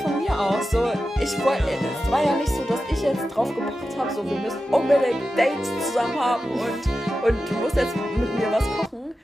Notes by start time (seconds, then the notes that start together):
Already playing: G#4 G5
0.06 G#3 C#4 F4, snare
0.20 G#5
0.28 G#1 F5, kick
0.50 G#3 C#4 F4 E5, snare
0.72 F2 G#4 F5, kick
0.85 G5
0.94 G#3 C4 F4, snare
1.05 G#5
1.16 G2 F5, kick
1.38 G#3 C4 F4 E5, snare
1.60 C2 A#4 C#5, kick
1.72 E5
1.81 G3 C4 E4, snare
1.94 F5
2.03 G2, kick
2.08 C#5
2.25 G3 C4 E4 C5, snare
2.42 A#4
2.47 C2, kick
2.52 C5
2.70 G3 C4 E4, snare
2.91 C2 G#4, kick
3.12 G3 C4 E4 G4, snare
3.36 C#2 F4
3.40 C#4
3.49 E4
3.58 G#3 C#4 F4
3.72 F4
3.80 G#1 C#4
4.01 G#3 C4 C#4 G4
4.13 C#4
4.23 F2 C#4 G4
4.35 C4
4.46 G#3 C4 F4
4.57 C#4
4.67 C2 C4 G#4
4.90 G#3 C4 F4
5.10 C2 E4 G4
5.21 F4
5.34 G3 C4 E4
5.44 G4
5.51 G2 A#4
5.56 F4
5.77 G3 C4 E4
5.88 F4
5.98 C2 F4
6.12 E4
6.22 G3 C4 E4
6.34 F4
6.43 C2 E4
6.65 G3 C4 E4
6.84 C#2 F4 G#4, kick
7.07 G#3 C#4 F4 G4, snare
7.24 G4
7.29 G#1 F4, kick
7.51 G#3 C#4 F4, snare
7.73 F2 F4 G#4, kick
7.95 G#3 C4 E4 F4, snare
8.06 snare
8.15 C2 F4, kick
8.37 G#3 C4 E4 G4, snare
8.58 C2 G#4, kick
8.62 A#4
8.82 G4, snare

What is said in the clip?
von mir aus. So ich wollte, ja. es war ja nicht so, dass ich jetzt drauf gepocht habe, so wir müssen unbedingt Dates zusammen haben und und du musst jetzt mit mir was kochen.